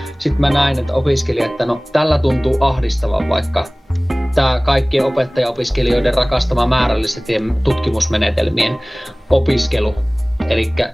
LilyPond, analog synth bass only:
\new Staff \with { instrumentName = "Analog synth bass" } { \clef bass \time 4/4 \key c \minor \tempo 4 = 67 r16 c,16 ees,4 r8. ees,16 c,8 bes,,8 ees,8 | r16 f,16 c,4 r8. g,,16 g,,8 bes,,8 bes,,16 r16 | r16 c,16 ees,4 r8. ees,16 c,8 bes,,8 ees,8 | }